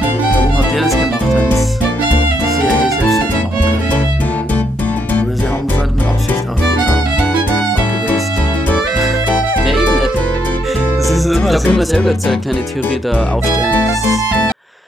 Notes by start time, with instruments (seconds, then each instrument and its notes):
0.01 upright bass A1, steel-string acoustic guitar D3 F3 C4 D4 A4, clarinet D4, violin F5
0.19 steel-string acoustic guitar C4 D4 A4, clarinet D4, violin G5
0.31 upright bass F1, steel-string acoustic guitar D3 F3 C4 D4 A4
0.49 clarinet D4, violin F5
0.61 upright bass A1, steel-string acoustic guitar E3 G3 C4 E4 A4, clarinet C4, violin E5
0.78 clarinet E4, violin G5
0.90 upright bass A#1, steel-string acoustic guitar E3 G3 C4 E4 A4, clarinet C4
0.94 violin E5
1.09 clarinet A#3, violin D5, muted upright bass stroke
1.19 upright bass C2, steel-string acoustic guitar E3 G3 C4 E4 A4, clarinet A3, violin C5
1.37 steel-string acoustic guitar C4 E4 A4
1.50 upright bass A1, steel-string acoustic guitar E3 G3 C4 E4 A4
1.80 upright bass A#1, steel-string acoustic guitar D3 F3 A#3 D4 A4, clarinet A#3, violin D5
1.99 clarinet D4, violin F5
2.10 upright bass D2, steel-string acoustic guitar D3 F3 A#3 D4 A4
2.28 clarinet C4, violin E5
2.39 upright bass E2, steel-string acoustic guitar D3 F3 A#3 D4 A4, clarinet D4
2.43 violin F5
2.59 steel-string acoustic guitar A#3 D4 A4, clarinet D4, violin G5
2.70 upright bass D2, steel-string acoustic guitar D3 F3 A#3 D4 A4
2.89 clarinet D4, violin F5
3.00 upright bass A2, steel-string acoustic guitar C#3 E3 A3 C#4 A4, clarinet E4, violin A5
3.18 clarinet D4, violin F5, muted upright bass stroke
3.29 upright bass F2, steel-string acoustic guitar C#3 E3 A3 C#4 A4, clarinet C#4
3.34 violin E5
3.50 clarinet A3, violin C#5
3.60 upright bass E2, steel-string acoustic guitar C#3 E3 A3 C#4 A4
3.79 steel-string acoustic guitar A3 C#4 A4, clarinet C#4, violin E5
3.89 upright bass C#2, steel-string acoustic guitar C#3 E3 A3 C#4 A4
4.20 upright bass D2, steel-string acoustic guitar D3 A3 D4 F4 A4
4.49 upright bass C2, steel-string acoustic guitar D3 A3 D4 F4 A4
4.79 upright bass A#1, steel-string acoustic guitar D3 A3 D4 F4 A4
4.96 steel-string acoustic guitar D4 F4 A4
5.09 upright bass A1, steel-string acoustic guitar D3 A3 D4 F4 A4
5.39 upright bass G1, steel-string acoustic guitar D3 F3 B3 D4 G4
5.57 muted upright bass stroke
5.68 upright bass F1, steel-string acoustic guitar D3 F3 B3 D4 G4
5.98 upright bass A1, steel-string acoustic guitar D3 F3 B3 D4 G4
6.18 steel-string acoustic guitar B3 D4 G4
6.28 upright bass B1, steel-string acoustic guitar D3 F3 B3 D4 G4
6.57 upright bass E2, steel-string acoustic guitar E3 B3 D4 G#4, clarinet B3
6.61 violin D5
6.76 clarinet D4, violin F#5
6.87 upright bass D2, steel-string acoustic guitar E3 B3 D4 G#4
7.05 clarinet C#4, violin E5
7.16 upright bass F#2, steel-string acoustic guitar E3 B3 D4 G#4, clarinet D4, violin F#5
7.34 steel-string acoustic guitar B3 D4 G#4, clarinet E4, violin G#5
7.47 upright bass G#2, steel-string acoustic guitar E3 B3 D4 G#4, clarinet D4, violin F#5
7.76 upright bass A2, steel-string acoustic guitar E3 G3 C#4 E4 A4, clarinet C#4, violin E5
8.07 upright bass G2, steel-string acoustic guitar E3 G3 C#4 E4 A4
8.36 upright bass D2, steel-string acoustic guitar E3 G3 C#4 E4 A4
8.54 steel-string acoustic guitar C#4 E4 A4
8.66 upright bass E2, steel-string acoustic guitar E3 G3 C#4 E4 A4, clarinet A4, violin D5
8.84 clarinet C5, violin E5, muted upright bass stroke
8.95 upright bass A1, steel-string acoustic guitar E3 G3 C4 E4 A4
9.13 clarinet C5, violin E5
9.25 steel-string acoustic guitar E3 G3 C4 E4 A4, clarinet E5, violin G5
9.43 clarinet E5, violin G5
9.54 upright bass E1, steel-string acoustic guitar E3 G3 C4 E4 A4, clarinet C5, violin E5
9.73 clarinet A4, violin D5
9.86 steel-string acoustic guitar E3 G3 C4 E4 A4
10.03 clarinet A4, violin C5
10.14 upright bass F1, steel-string acoustic guitar F3 C4 E4 A4, clarinet F4, violin B4
10.34 clarinet F4, violin A4
10.45 steel-string acoustic guitar F3 C4 E4 A4
10.63 clarinet A4, violin C5
10.74 upright bass C2, steel-string acoustic guitar F3 C4 E4 A4, clarinet A4, violin C5
11.03 steel-string acoustic guitar F3 C4 E4 A4
11.34 upright bass B1, steel-string acoustic guitar B2 F#3 A3 D#4 F#4
11.65 steel-string acoustic guitar B2 F#3 A3 D#4 F#4
11.93 upright bass F#2, steel-string acoustic guitar B2 F#3 A3 D#4 F#4
12.23 steel-string acoustic guitar B2 F#3 A3 D#4 F#4
12.52 upright bass E2, steel-string acoustic guitar E3 B3 D4 G#4
12.82 steel-string acoustic guitar E3 B3 D4 G#4
13.12 upright bass B1, steel-string acoustic guitar E3 B3 D4 G#4
13.42 steel-string acoustic guitar E3 B3 D4 G#4, clarinet E5, violin G#5
13.59 clarinet E5, violin A5
13.71 upright bass A1, steel-string acoustic guitar E3 A3 C4 E4 A4
13.88 clarinet F5
13.93 violin A5
14.01 steel-string acoustic guitar E3 A3 C4 E4 A4, clarinet A5, violin C6
14.18 clarinet A5, violin C6
14.31 upright bass E1, steel-string acoustic guitar E3 A3 C4 E4 A4, clarinet E5, violin A5
14.48 clarinet E5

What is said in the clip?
Warum hat der das gemacht, wenn es die CIA selbst hätte machen können? Oder sie haben es halt mit Absicht auf ihn dann abgewälzt. Ja, eben, äh, Das ist immer da so. können wir selber jetzt eine kleine Theorie da aufstellen. Das,